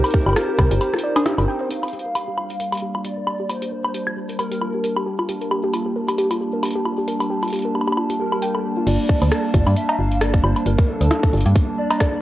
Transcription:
Already playing: ambient pad C4 D#4 G4 C5, soft synth lead A#4
0.04 synth pluck A#4, closed hi-hat, high woodblock
0.06 closed hi-hat
0.10 synth pluck G4, kick, closed hi-hat
0.18 closed hi-hat
0.21 closed hi-hat
0.26 fm bass G1, synth pluck G4, high woodblock
0.29 high woodblock
0.33 synth pluck F4, cross-stick, closed hi-hat, high woodblock
0.49 synth pluck G4
0.58 fm bass C2, synth pluck A#4, kick, cross-stick, high woodblock
0.71 fm bass G1, synth pluck G4, closed hi-hat
0.81 synth pluck G4, closed hi-hat, high woodblock
0.93 synth pluck F4, cross-stick
0.99 closed hi-hat
1.03 synth pluck D5
1.16 synth pluck D4, closed hi-hat, cowbell, high woodblock
1.26 synth pluck G4, cross-stick, closed hi-hat
1.38 fm bass G1, synth pluck A#4, closed hi-hat, high woodblock
1.48 synth pluck G5
1.61 synth pluck C5
1.70 ambient pad G3, synth pluck G4, soft synth lead F5, closed hi-hat
1.83 ambient pad D4, synth pluck F4, closed hi-hat, high woodblock
1.88 closed hi-hat
1.93 synth pluck G4, closed hi-hat
1.99 ambient pad A#3, closed hi-hat
2.05 synth pluck A#4
2.15 synth pluck G4, closed hi-hat, high woodblock
2.25 synth pluck G4, ambient pad A5
2.38 synth pluck F4, high woodblock
2.50 synth pluck G4, closed hi-hat
2.60 synth pluck A#4, closed hi-hat
2.72 synth pluck G4, closed hi-hat, high woodblock
2.75 closed hi-hat
2.77 closed hi-hat
2.80 synth pluck G4, closed hi-hat
2.95 synth pluck F4, high woodblock
3.05 synth pluck G4, soft synth lead D5, closed hi-hat
3.17 synth pluck A#4
3.27 synth pluck G4, high woodblock
3.40 synth pluck G4
3.50 synth pluck F4, soft synth lead C5, closed hi-hat, high woodblock
3.62 synth pluck G4, closed hi-hat
3.72 synth pluck A#4
3.85 synth pluck G4, high woodblock
3.94 synth pluck G4, closed hi-hat
4.07 synth pluck F4, high woodblock
4.17 synth pluck G4
4.29 synth pluck A#4, closed hi-hat
4.39 synth pluck G4, soft synth lead A#4, closed hi-hat, high woodblock
4.52 synth pluck G4, closed hi-hat
4.61 synth pluck F4, high woodblock
4.74 synth pluck G4
4.84 synth pluck A#4, closed hi-hat
4.96 synth pluck G4, high woodblock
5.06 synth pluck G4
5.19 synth pluck F4, high woodblock
5.29 synth pluck G4, closed hi-hat
5.41 synth pluck A#4, closed hi-hat
5.51 synth pluck G4, high woodblock
5.64 synth pluck G4
5.73 synth pluck F4, closed hi-hat, high woodblock
5.86 synth pluck G4
5.96 synth pluck A#4
6.08 synth pluck G4, closed hi-hat, high woodblock
6.18 synth pluck G4, closed hi-hat
6.31 synth pluck F4, closed hi-hat, high woodblock
6.41 synth pluck G4
6.53 synth pluck A#4
6.63 synth pluck G4, closed hi-hat, high woodblock
6.66 closed hi-hat
6.68 closed hi-hat
6.71 closed hi-hat
6.73 synth pluck G4, closed hi-hat
6.85 synth pluck F4, high woodblock
6.98 synth pluck G4
7.08 synth pluck A#4, closed hi-hat
7.20 synth pluck G4, closed hi-hat, high woodblock
7.30 synth pluck G4
7.43 synth pluck F4, closed hi-hat, high woodblock
7.45 closed hi-hat
7.48 closed hi-hat
7.50 synth pluck G4, closed hi-hat
7.53 closed hi-hat
7.56 closed hi-hat
7.59 closed hi-hat
7.62 synth pluck A#4, closed hi-hat
7.75 synth pluck G4, high woodblock
7.81 high woodblock
7.87 synth pluck G4, high woodblock
7.92 high woodblock
7.97 synth pluck F4, high woodblock
8.10 synth pluck G4, closed hi-hat
8.20 synth pluck G4, soft synth lead A#4
8.32 synth pluck G4, high woodblock
8.42 synth pluck G5, closed hi-hat
8.55 synth pluck A4, high woodblock
8.64 synth pluck G4
8.77 synth pluck F4
8.87 fm bass G1, soft synth lead D5, closed hi-hat, crash
9.09 kick
9.22 fm bass D2, closed hi-hat, high woodblock
9.32 cross-stick, closed hi-hat
9.54 fm bass G1, kick, closed hi-hat
9.67 fm bass G2, closed hi-hat, high woodblock
9.76 soft synth lead E5, closed hi-hat
9.89 cowbell
9.99 fm bass G1, soft synth lead F5
10.11 closed hi-hat
10.21 soft synth lead D5, cross-stick, closed hi-hat
10.34 kick
10.44 fm bass G1, soft synth lead C5, high woodblock
10.56 closed hi-hat, high woodblock
10.66 fm bass G1, soft synth lead A#4, closed hi-hat
10.78 kick
10.89 soft synth lead A4
11.01 fm bass D2, closed hi-hat
11.11 cross-stick, closed hi-hat
11.23 kick
11.33 fm bass G1, closed hi-hat
11.37 closed hi-hat
11.41 closed hi-hat
11.46 fm bass G2, closed hi-hat
11.55 kick, closed hi-hat
11.78 soft synth lead D5
11.90 closed hi-hat, cowbell, high woodblock
12.00 kick, cross-stick, closed hi-hat

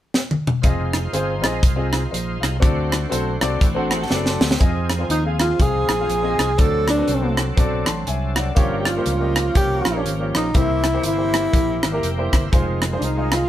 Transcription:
0.14 snare
0.31 high tom
0.47 mid tom
0.61 fingered electric bass F1, tonewheel organ G#3 D#4 F4 C5, grand piano C4 F4 G#4 D#5, kick, closed hi-hat
0.93 cross-stick, closed hi-hat
1.13 fingered electric bass G1, grand piano C4 F4 G#4 C5, closed hi-hat
1.42 fingered electric bass A#1, grand piano C4 F4 G#4 D#5, cross-stick, closed hi-hat
1.62 fingered electric bass C2, kick, closed hi-hat
1.76 grand piano C4 F4 G#4 D#5
1.93 cross-stick, closed hi-hat
2.11 fingered electric bass A#1, grand piano C5 D#5, closed hi-hat
2.40 fingered electric bass C2, grand piano F5, cross-stick, closed hi-hat
2.60 fingered electric bass D2, grand piano D3 C4 F#4 A4 D5, tonewheel organ A3 D4 F#4 C5, kick, closed hi-hat
2.92 cross-stick, closed hi-hat
3.10 fingered electric bass B1, grand piano C4 F#4 A4 C5, closed hi-hat
3.41 fingered electric bass C2, grand piano C4 F#4 A4 D5, cross-stick, closed hi-hat
3.61 fingered electric bass A1, clean electric guitar C4 E4, kick, closed hi-hat
3.75 grand piano C4 F#4 A4 C5, clean electric guitar D4 F#4
3.91 clean electric guitar E4 G#4, cross-stick, closed hi-hat
4.01 clean electric guitar F#4 A4
4.10 fingered electric bass F#1, grand piano C4 F#4 A4 D5, clean electric guitar G#4 B4, snare
4.26 clean electric guitar A4 C5, snare
4.40 fingered electric bass D2, snare
4.51 snare
4.57 fingered electric bass F2, tonewheel organ F3 C4 D#4 G#4, grand piano C4 F4 G#4, kick, closed hi-hat
4.62 grand piano D#5
4.90 cross-stick, closed hi-hat
4.99 grand piano C4 F4 G#4 C5
5.09 fingered electric bass D#2, tenor saxophone D#4, closed hi-hat
5.25 grand piano C4 F4 G#4 F5
5.39 tenor saxophone F4, cross-stick, closed hi-hat
5.59 fingered electric bass C2, grand piano C4 F4 G#4 F5, tenor saxophone G#4, kick, closed hi-hat
5.88 fingered electric bass A#1, cross-stick, closed hi-hat
6.00 grand piano C4 F4 G#4 F5
6.08 fingered electric bass A#1, closed hi-hat
6.23 grand piano C4 F4 G#4 D#5
6.38 fingered electric bass C2, cross-stick, closed hi-hat
6.57 fingered electric bass D2, grand piano D3 C4 F#4 A4 D5, tonewheel organ F#3 C4 D4 A4, tenor saxophone A4, kick, closed hi-hat
6.88 tenor saxophone D4, cross-stick, closed hi-hat
6.97 grand piano C4 F#4 A4 B4
7.08 fingered electric bass C2, closed hi-hat
7.21 grand piano C4 F#4 A4 C5
7.37 cross-stick, closed hi-hat
7.57 fingered electric bass B1, grand piano C4 F#4 A4 D5, kick, closed hi-hat
7.86 fingered electric bass A1, grand piano A5 C6, cross-stick, closed hi-hat
8.07 fingered electric bass C2, grand piano E5 G#5, closed hi-hat
8.36 grand piano D5 F#5, cross-stick, closed hi-hat
8.55 fingered electric bass G1, grand piano G2 A#3 F4 G4 C#5, tonewheel organ F3 A#3 C#4 G4, kick, closed hi-hat
8.79 tenor saxophone G4
8.85 tenor saxophone F4, cross-stick, closed hi-hat
8.97 grand piano A#3 F4 G4 C5
9.06 fingered electric bass C#2, closed hi-hat
9.20 grand piano A#3 F4 G4 D#5
9.36 cross-stick, closed hi-hat
9.55 fingered electric bass C2, grand piano A#3 F4 G4 C#5, tenor saxophone G4, kick, closed hi-hat
9.85 fingered electric bass A#1, cross-stick, closed hi-hat
9.95 grand piano A#3 F4 G4 C#5
10.04 fingered electric bass G#1, closed hi-hat
10.19 grand piano A#3 F4 G4 C#5
10.34 fingered electric bass A#1, tenor saxophone D#4, cross-stick, closed hi-hat
10.54 fingered electric bass C2, grand piano C3 A#3 E4 G4 C5, tonewheel organ C#3 A#3 C4 G4, tenor saxophone E4, kick, closed hi-hat
10.60 tonewheel organ E3
10.84 cross-stick, closed hi-hat
10.93 grand piano A#3 E4 G4 C5
11.03 fingered electric bass G1, tenor saxophone E4, closed hi-hat
11.16 grand piano A#3 E4 G4 C5
11.34 cross-stick, closed hi-hat
11.52 fingered electric bass A#1, grand piano A#3 E4 G4 A#4, kick, closed hi-hat
11.83 fingered electric bass G#1, cross-stick, closed hi-hat
11.92 grand piano A#3 E4 G4 A#4
12.01 fingered electric bass F1, tonewheel organ G5, closed hi-hat
12.18 grand piano A#3 E4 G4 C5
12.31 fingered electric bass G1, tonewheel organ E5, kick, cross-stick, closed hi-hat
12.51 fingered electric bass F1, tonewheel organ D#3 G3 C4 F4, grand piano G#3 D#4 F4 C5, kick, closed hi-hat
12.57 tonewheel organ G#3
12.82 cross-stick, closed hi-hat
12.92 grand piano G#3 D#4 F4 C5
12.98 fingered electric bass C2, tenor saxophone D4, closed hi-hat
13.04 tenor saxophone D#4
13.17 grand piano G#3 D#4 F4 D#5
13.32 tenor saxophone F4, cross-stick, closed hi-hat

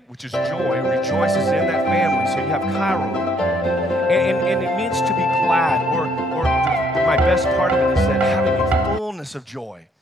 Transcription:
0.33 nylon-string guitar C3, charango E4 G4 C5 E5 G5, pan flute D5
0.45 charango E4 C5 G5
0.56 nylon-string guitar C4 E4 G4, charango E4 C5 E5 G5, pan flute C5
0.70 charango E4 G4 C5 E5 G5
0.83 nylon-string guitar C4 E4 G4, charango E4 C5 E5 G5, pan flute C5
0.97 charango E4 C5 G5
1.06 nylon-string guitar G2, charango E4 C5 E5, pan flute D5
1.11 charango G5
1.22 charango E4 G4 C5 E5 G5
1.34 nylon-string guitar C4 E4 G4, charango E4 G4 C5 E5 G5
1.45 charango E4 C5 G5, pan flute C5
1.58 nylon-string guitar C4 E4 G4, charango E4 C5 E5 G5, pan flute E5
1.73 charango E4 G4 C5 E5 G5
1.83 nylon-string guitar G2, charango E4 C5 E5, pan flute G5
1.87 charango G5
1.98 charango E4 C5 G5
2.11 nylon-string guitar C4 E4 G4, charango E4 C5 E5 G5
2.25 charango E4 G4 C5 E5 G5
2.37 nylon-string guitar C4 E4 G4, charango E4 G4 C5 E5 G5
2.50 charango E4 C5 G5
2.62 nylon-string guitar G2, charango E4 C5 E5 G5
2.75 charango E4 G4 C5 E5 G5
2.88 nylon-string guitar C4 E4 G4, charango E4 C5 E5 G5
3.01 charango E4 C5 G5
3.13 nylon-string guitar C4 E4 G4, charango E4 C5 E5 G5
3.26 charango E4 G4 C5 E5 G5
3.38 nylon-string guitar F2, charango A4 C5 F5, pan flute D5
3.51 charango C5 F5
3.63 nylon-string guitar C4 F4 A4, charango A4 C5 F5, pan flute C5
3.77 charango A4 C5 F5
3.81 pan flute D5
3.88 nylon-string guitar C4 F4 A4, charango A4 C5 F5, pan flute C5
4.03 charango C5 F5
4.14 nylon-string guitar C3, charango A4 C5 F5
4.28 charango A4 C5 F5
4.40 nylon-string guitar C4 F4 A4, charango A4 C5 F5
4.53 charango C5 F5
4.64 nylon-string guitar C4 F4 A4, charango A4 C5 F5, pan flute F5
4.79 charango A4 C5 F5
4.90 nylon-string guitar C3, charango A4 C5 F5, pan flute A5
5.03 charango C5 F5
5.16 nylon-string guitar C4 F4 A4, charango A4 C5 F5
5.29 charango A4 C5 F5
5.42 nylon-string guitar C4 F4 A4, charango A4 C5 F5
5.54 charango C5 F5
5.67 nylon-string guitar C3, charango A4 C5 F5
5.80 charango A4 C5 F5
5.92 nylon-string guitar C4 F4 A4, charango A4 C5 F5
6.04 charango C5 F5
6.17 nylon-string guitar C4 F4 A4, charango A4 C5 F5
6.31 charango A4 C5 F5
6.43 nylon-string guitar C3, charango E4 G4 C5 E5 C6, pan flute G5, bombo low
6.56 charango E4 E5 C6, bombo rim
6.67 pan flute E5, bombo rim
6.71 charango E4 C5 E5 C6
6.83 charango E4 E5 C6
6.92 nylon-string guitar C4 E4 G4, pan flute E5
6.96 charango E4 G4 C5 E5 C6
7.05 charango E5 C6, bombo rim
7.10 charango E4
7.18 nylon-string guitar C4 E4 G4, charango E4 G4 C5 E5 C6, pan flute C5, bombo rim, bombo low
7.33 charango E4 E5 C6
7.44 charango E4 G4 C5 E5 C6, pan flute D5, bombo rim
7.58 charango E4 E5 C6, bombo rim
7.70 nylon-string guitar C4 E4 G4, charango E4 C5 E5 C6, pan flute C5, bombo rim
7.84 charango E4 E5 C6
7.96 nylon-string guitar G2, charango E4 G4 C5 E5 C6, pan flute B4, bombo low
8.08 charango E4 E5 C6, pan flute C5, bombo rim
8.21 charango E4 G4 C5 E5 C6, bombo rim
8.33 charango E4 E5 C6
8.45 nylon-string guitar C4 E4 G4, charango E4 G4 C5 E5 C6
8.59 charango E4 E5 C6, bombo rim
8.71 nylon-string guitar C4 E4 G4, charango E4 C5 E5 C6, bombo rim, bombo low
8.84 charango E4 E5 C6

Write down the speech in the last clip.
Which is joy. Rejoice is in that family. So you have kairo. And, and, and it means to be glad, or, or the, the, my best part of it is that having a fullness of joy.